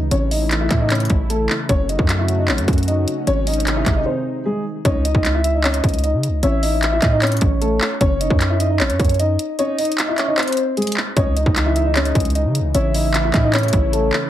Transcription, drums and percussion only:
0.11 closed hi-hat
0.31 open hi-hat
0.51 clap, closed hi-hat
0.71 kick, clap, closed hi-hat
0.90 clap, closed hi-hat
0.95 closed hi-hat
1.00 closed hi-hat
1.05 closed hi-hat
1.10 kick, closed hi-hat
1.30 closed hi-hat
1.49 clap
1.69 kick, closed hi-hat
1.89 closed hi-hat
1.99 kick
2.09 clap, closed hi-hat
2.28 closed hi-hat
2.48 clap, closed hi-hat
2.58 closed hi-hat
2.68 kick, closed hi-hat
2.73 closed hi-hat
2.78 closed hi-hat
2.83 closed hi-hat
2.88 closed hi-hat
3.08 closed hi-hat
3.27 closed hi-hat
3.47 closed hi-hat, open hi-hat
3.54 closed hi-hat
3.60 closed hi-hat
3.67 clap, closed hi-hat
3.86 kick, clap, closed hi-hat
4.85 kick, closed hi-hat
5.05 closed hi-hat
5.15 kick
5.25 clap, closed hi-hat
5.44 closed hi-hat
5.64 clap, closed hi-hat
5.74 closed hi-hat
5.84 kick, closed hi-hat
5.89 closed hi-hat
5.94 closed hi-hat
5.99 closed hi-hat
6.04 closed hi-hat
6.23 closed hi-hat
6.43 closed hi-hat
6.63 open hi-hat
6.82 clap, closed hi-hat
7.02 kick, clap, closed hi-hat
7.22 clap, closed hi-hat
7.27 closed hi-hat
7.32 closed hi-hat
7.37 closed hi-hat
7.41 kick, closed hi-hat
7.62 closed hi-hat
7.81 clap
8.01 kick, closed hi-hat
8.21 closed hi-hat
8.30 kick
8.40 clap, closed hi-hat
8.60 closed hi-hat
8.80 clap, closed hi-hat
8.90 closed hi-hat
9.00 kick, closed hi-hat
9.05 closed hi-hat
9.09 closed hi-hat
9.14 closed hi-hat
9.20 closed hi-hat
9.39 closed hi-hat
9.59 closed hi-hat
9.79 closed hi-hat, open hi-hat
9.85 closed hi-hat
9.92 closed hi-hat
9.98 clap, closed hi-hat
10.18 clap, closed hi-hat
10.38 clap, closed hi-hat
10.43 closed hi-hat
10.48 closed hi-hat
10.52 closed hi-hat
10.57 closed hi-hat
10.77 closed hi-hat
10.82 closed hi-hat
10.87 closed hi-hat
10.92 closed hi-hat
10.97 clap
11.17 kick, closed hi-hat
11.37 closed hi-hat
11.46 kick
11.56 clap, closed hi-hat
11.76 closed hi-hat
11.96 clap, closed hi-hat
12.05 closed hi-hat
12.15 kick, closed hi-hat
12.20 closed hi-hat
12.25 closed hi-hat
12.30 closed hi-hat
12.35 closed hi-hat
12.55 closed hi-hat
12.75 closed hi-hat
12.94 open hi-hat
13.14 clap, closed hi-hat
13.34 kick, clap, closed hi-hat
13.53 clap, closed hi-hat
13.58 closed hi-hat
13.63 closed hi-hat
13.68 closed hi-hat
13.73 kick, closed hi-hat
13.93 closed hi-hat
14.13 clap

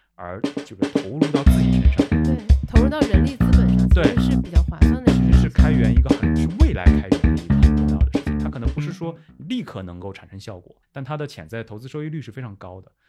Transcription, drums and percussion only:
0.44 snare
0.57 snare
0.82 snare
0.95 snare
1.21 snare
1.34 snare
1.46 kick, crash
1.61 snare
1.73 closed hi-hat
1.85 kick
1.98 snare, closed hi-hat
2.25 closed hi-hat
2.38 snare
2.49 kick, closed hi-hat
2.75 kick, closed hi-hat
3.01 snare, closed hi-hat
3.13 kick
3.27 snare, closed hi-hat
3.40 snare
3.53 kick, closed hi-hat
3.67 snare
3.79 closed hi-hat
3.91 kick
4.04 snare, closed hi-hat
4.31 closed hi-hat
4.44 snare
4.55 kick, closed hi-hat
4.81 kick, closed hi-hat
5.07 snare, closed hi-hat
5.32 kick, snare, closed hi-hat
5.58 kick, closed hi-hat
5.72 snare
5.84 closed hi-hat
5.97 kick
6.09 snare, closed hi-hat
6.36 closed hi-hat
6.49 snare
6.60 kick, closed hi-hat
6.86 kick, snare, closed hi-hat
7.12 snare, closed hi-hat
7.24 kick
7.37 snare, closed hi-hat
7.51 snare
7.63 kick, closed hi-hat
7.76 snare
7.88 closed hi-hat
8.01 kick
8.14 snare, closed hi-hat
8.40 closed hi-hat
8.53 snare
8.65 kick, snare
8.90 high tom
9.16 mid tom
9.29 mid tom
9.41 floor tom
9.54 floor tom

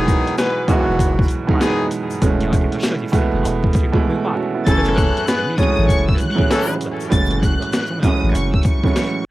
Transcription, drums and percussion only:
0.08 kick, closed hi-hat, shaker
0.27 closed hi-hat
0.38 snare, closed hi-hat, shaker
0.68 kick, closed hi-hat, shaker
0.99 kick, closed hi-hat, shaker
1.19 kick
1.28 closed hi-hat, shaker
1.49 kick
1.61 snare, closed hi-hat, shaker
1.91 closed hi-hat, shaker
2.10 shaker
2.22 kick, closed hi-hat, shaker
2.41 closed hi-hat
2.53 kick, closed hi-hat, shaker
2.72 closed hi-hat
2.83 snare, closed hi-hat, shaker
3.13 kick, closed hi-hat, shaker
3.45 closed hi-hat, shaker
3.64 kick
3.73 kick, closed hi-hat, shaker
3.94 kick
4.67 kick, closed hi-hat, shaker
4.85 closed hi-hat
4.98 kick, closed hi-hat, shaker
5.17 closed hi-hat
5.28 snare, closed hi-hat, shaker
5.58 kick, closed hi-hat, shaker
5.89 kick, closed hi-hat, shaker
6.09 kick
6.18 closed hi-hat, shaker
6.38 kick
6.51 snare, closed hi-hat, shaker
6.81 closed hi-hat, shaker
7.00 shaker
7.12 kick, closed hi-hat, shaker
7.30 closed hi-hat
7.43 kick, closed hi-hat, shaker
7.62 closed hi-hat
7.73 snare, closed hi-hat, shaker
8.03 kick, closed hi-hat, shaker
8.35 closed hi-hat, shaker
8.54 kick
8.63 kick, closed hi-hat, shaker
8.84 kick
8.96 snare, closed hi-hat, shaker

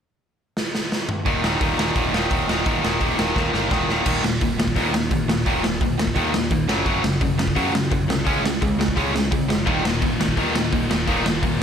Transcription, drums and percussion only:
0.57 snare
0.75 snare
0.92 snare
1.09 mid tom
1.26 kick, open hi-hat
1.44 snare
1.61 kick, open hi-hat
1.79 snare
1.96 kick, open hi-hat
2.14 snare
2.31 kick, open hi-hat
2.49 snare
2.66 kick, open hi-hat
2.85 snare
3.01 kick, open hi-hat
3.19 snare
3.36 kick, snare
3.54 snare
3.71 kick, snare
3.89 snare
4.06 kick, crash
4.24 snare
4.41 kick, open hi-hat
4.60 snare
4.68 kick
4.76 kick, open hi-hat
4.94 snare
5.11 kick, open hi-hat
5.29 snare
5.46 kick, open hi-hat
5.64 snare
5.81 kick, open hi-hat
5.99 snare
6.07 kick
6.16 kick, open hi-hat
6.34 snare
6.51 kick, open hi-hat
6.69 snare
6.86 kick, open hi-hat
7.04 snare
7.21 kick, open hi-hat
7.39 snare
7.47 kick
7.56 kick, open hi-hat
7.75 snare
7.92 kick, open hi-hat
8.10 snare
8.26 kick, open hi-hat
8.46 snare
8.62 kick, open hi-hat
8.81 snare
8.88 kick
8.97 kick, open hi-hat
9.16 snare
9.32 kick, open hi-hat
9.50 snare
9.67 kick, open hi-hat
9.85 snare
10.02 kick, open hi-hat
10.21 snare
10.29 kick
10.37 kick, open hi-hat
10.56 snare
10.73 kick, open hi-hat
10.91 snare
11.08 kick, open hi-hat
11.26 snare
11.43 kick, open hi-hat

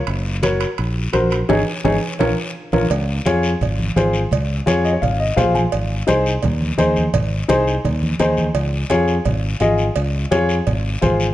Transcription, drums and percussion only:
0.07 high timbale, long guiro
0.43 high conga, high timbale, short guiro
0.60 high timbale, short guiro
0.78 high conga, high timbale, long guiro
1.13 high conga, high timbale, short guiro
1.31 high timbale, short guiro
1.49 high conga, high timbale, long guiro
1.85 high conga, high timbale
2.19 high conga, high timbale, long guiro
2.72 high conga, high timbale, long guiro
2.90 cowbell, long guiro
3.09 high conga
3.25 cowbell, high conga, short guiro
3.43 short guiro
3.61 cowbell, high conga, low conga, long guiro
3.79 high conga
3.96 cowbell, high conga, short guiro
4.13 short guiro
4.31 cowbell, low conga, long guiro
4.50 high conga
4.67 cowbell, high conga, short guiro
4.85 short guiro
5.02 cowbell, high conga, low conga, long guiro
5.37 cowbell, high conga, low conga, low timbale, short guiro
5.55 high conga, short guiro
5.72 cowbell, long guiro
5.91 high conga
6.08 cowbell, high conga, short guiro
6.26 short guiro
6.43 cowbell, high conga, low conga, long guiro
6.62 high conga
6.79 cowbell, high conga, short guiro
6.96 high conga, short guiro
7.14 cowbell, low conga, long guiro
7.32 high conga
7.49 cowbell, high conga, short guiro
7.67 short guiro
7.85 cowbell, high conga, low conga, long guiro
8.03 high conga
8.20 cowbell, high conga, short guiro
8.37 high conga, short guiro
8.55 cowbell, long guiro
8.74 high conga
8.90 cowbell, high conga, short guiro
9.08 short guiro
9.25 cowbell, high conga, low conga, long guiro
9.60 cowbell, high conga, short guiro
9.78 short guiro
9.95 cowbell, long guiro
10.15 high conga
10.32 cowbell, high conga, short guiro
10.49 short guiro
10.67 cowbell, high conga, low conga, long guiro
11.02 cowbell, high conga, low conga, short guiro
11.20 short guiro

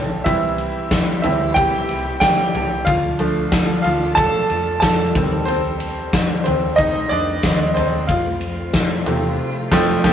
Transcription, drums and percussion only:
0.26 kick, ride
0.58 ride
0.91 kick, snare, ride
1.23 floor tom, ride
1.56 kick, ride
1.89 ride
2.21 kick, snare, ride
2.54 floor tom, ride
2.87 kick, ride
3.19 ride
3.52 kick, snare, ride
3.84 ride
4.17 kick, ride
4.50 ride
4.82 kick, snare, ride
5.15 kick, floor tom, ride
5.48 ride
5.80 ride
6.13 kick, snare, ride
6.45 floor tom, ride
6.78 kick, ride
7.11 ride
7.43 kick, snare, ride
7.76 floor tom, ride
8.09 kick, ride
8.41 ride
8.73 kick, snare, ride
9.06 ride
9.72 kick, snare, crash
10.04 kick, snare, crash

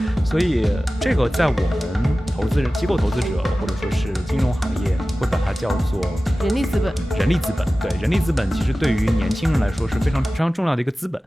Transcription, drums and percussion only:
0.08 percussion blips
0.17 kick, closed hi-hat
0.31 percussion blips
0.40 kick, closed hi-hat
0.64 kick, snare, closed hi-hat, percussion blips
0.87 closed hi-hat, percussion blips
1.01 percussion blips
1.11 kick, closed hi-hat, percussion blips
1.24 snare, percussion blips
1.34 closed hi-hat, percussion blips
1.48 percussion blips
1.58 kick, cross-stick, snare, open hi-hat
1.72 snare, percussion blips
1.81 closed hi-hat
1.95 percussion blips
2.04 kick, closed hi-hat, percussion blips
2.18 percussion blips
2.27 kick, closed hi-hat
2.42 closed hi-hat, percussion blips
2.51 kick, snare, closed hi-hat
2.65 percussion blips
2.75 closed hi-hat, percussion blips
2.89 percussion blips
2.98 kick, snare, closed hi-hat, percussion blips
3.06 snare, closed hi-hat
3.12 snare, closed hi-hat, percussion blips
3.16 snare, closed hi-hat
3.21 closed hi-hat, percussion blips
3.45 kick, cross-stick, snare, closed hi-hat, percussion blips
3.59 snare
3.69 closed hi-hat, percussion blips
3.82 percussion blips
3.91 kick, closed hi-hat, cabasa, percussion blips
4.06 cabasa
4.15 kick, closed hi-hat, percussion blips
4.29 cabasa, percussion blips
4.39 kick, snare, closed hi-hat, cabasa, percussion blips
4.53 cabasa
4.62 closed hi-hat, percussion blips
4.76 percussion blips, cabasa
4.85 kick, closed hi-hat, cabasa, percussion blips
5.00 snare, percussion blips
5.09 closed hi-hat
5.23 cabasa, percussion blips
5.32 kick, cross-stick, snare, open hi-hat, cabasa
5.47 snare, percussion blips
5.56 closed hi-hat
5.70 cabasa, percussion blips
5.79 kick, closed hi-hat, cabasa
5.93 cabasa
6.03 kick, closed hi-hat, percussion blips
6.17 closed hi-hat, cabasa
6.26 kick, snare, closed hi-hat, cabasa, percussion blips
6.40 cabasa, percussion blips
6.50 closed hi-hat, percussion blips
6.64 percussion blips, cabasa
6.73 kick, closed hi-hat, cabasa, percussion blips
6.87 percussion blips
6.96 closed hi-hat
7.11 cabasa, percussion blips
7.20 kick, cross-stick, snare, closed hi-hat, cabasa, percussion blips
7.34 snare, percussion blips
7.44 closed hi-hat, percussion blips
7.58 cabasa, percussion blips
7.67 kick, closed hi-hat, cabasa
7.81 cabasa, percussion blips
7.90 kick, closed hi-hat
8.04 cabasa
8.13 kick, snare, closed hi-hat, cabasa, percussion blips
8.28 cabasa
8.37 closed hi-hat, percussion blips
8.51 percussion blips, cabasa
8.61 kick, closed hi-hat, cabasa, percussion blips
8.74 snare, percussion blips
8.84 closed hi-hat, percussion blips
8.98 cabasa, percussion blips
9.07 kick, cross-stick, snare, open hi-hat, cabasa
9.22 snare, percussion blips
9.31 closed hi-hat
9.45 cabasa, percussion blips
9.55 kick, closed hi-hat, cabasa, percussion blips
9.68 cabasa, percussion blips
9.78 kick, closed hi-hat
9.91 closed hi-hat, percussion blips, cabasa
10.01 kick, snare, closed hi-hat, cabasa
10.15 cabasa, percussion blips
10.25 closed hi-hat, percussion blips

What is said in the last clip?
所以这个在我们投资人、机构投资者或者说是金融行业，会把它叫做人力资本，人力资本。对，人力资本其实对于年轻人来说是非常非常重要的一个资本。